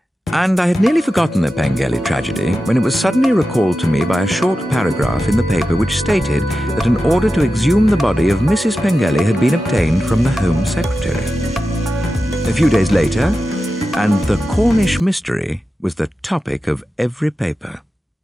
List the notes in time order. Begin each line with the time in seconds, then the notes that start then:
0.26 A3 E4 B4 C#5, low conga, shaker
0.45 shaker
0.57 shaker
0.75 low conga, shaker
0.86 snare, shaker
1.05 shaker
1.16 low conga, shaker
1.35 shaker
1.47 shaker
1.64 low conga, shaker
1.77 shaker
1.91 F#3 B3 E4 A4 C#5, shaker
2.06 snare, low conga, shaker
2.24 shaker
2.36 shaker
2.51 F#3 B3 E4 A4 C#5, low conga, shaker
2.65 B3 D4 A4, shaker
2.83 shaker
2.94 low conga, shaker
3.13 shaker
3.24 snare, shaker
3.42 low conga, shaker
3.54 shaker
3.72 shaker
3.83 low conga, shaker
4.01 snare, shaker
4.13 shaker
4.30 F#3 B3 E4 A4 C#5, low conga, shaker
4.42 snare, shaker
4.61 shaker
4.72 low conga, shaker
4.90 F#3 B3 E4 A4 C#5, shaker
5.02 F#1 E4 F#4, shaker
5.19 low conga, shaker
5.32 tabla ge, shaker
5.49 tabla tin, shaker
5.62 snare, low conga, shaker
5.79 tabla tin, tabla ge, shaker
5.92 shaker
6.09 tabla na, tabla tin, low conga, shaker
6.21 C#2, shaker
6.38 tabla tin, shaker
6.50 low conga, shaker
6.67 F#3 B3 E4 A4 C#5, shaker
6.80 F#1, snare, shaker
6.99 low conga, shaker
7.10 tabla na, shaker
7.27 F#3 B3 E4 A4 C#5, shaker
7.40 B1 B3 F#4 C#5 D5, low conga, shaker
7.58 shaker
7.70 tabla ge, shaker
7.88 tabla tin, low conga, shaker
8.00 snare, shaker
8.16 tabla tin, tabla ge, shaker
8.30 low conga, shaker
8.47 tabla na, tabla tin, shaker
8.58 swell, shaker
8.76 snare, tabla tin, low conga, shaker
8.89 shaker
9.06 tabla na, shaker
9.19 snare, low conga, shaker
9.37 tabla na, shaker
9.49 shaker
9.65 tabla na, low conga, shaker
9.77 A1 A3 B3 E4 B4 C#5, kick, low conga, shaker
10.07 tabla ge, shaker
10.25 tabla tin, low conga, shaker
10.37 snare, shaker
10.55 tabla tin, tabla ge
10.67 low conga, shaker
10.84 B4, kick, tabla na, tabla tin, shaker
10.96 E1 B4, shaker
11.14 tabla tin, low conga
11.25 B3, shaker
11.44 C#4, shaker
11.56 A1, snare, low conga, shaker
11.75 shaker
11.86 tabla na, shaker
12.04 low conga, shaker
12.15 G1 B3 D4 A4, kick, shaker
12.33 B4
12.45 A3, low conga, tabla ge, shaker
12.63 snare, tabla tin, shaker
12.74 snare, shaker
12.92 tabla tin, low conga, tabla ge
13.04 E4, shaker
13.22 B3, kick, tabla na, shaker
13.33 low conga, shaker
13.52 F#3, tabla tin
13.64 shaker
13.81 D4, tabla na, tabla tin, low conga, shaker
13.93 snare, shaker
14.11 tabla na, shaker
14.23 D2 A3, kick, low conga, shaker
14.40 tabla na, shaker
14.52 F#1 B3 E4 F#4, kick, shaker
14.71 low conga
14.82 tabla ge, shaker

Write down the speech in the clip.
and I had nearly forgotten the Pengelly tragedy when it was suddenly recalled to me by a short paragraph in the paper which stated that an order to exhume the body of Mrs. Pengelly had been obtained from the Home Secretary. A few days later, and the Cornish mystery was the topic of every paper.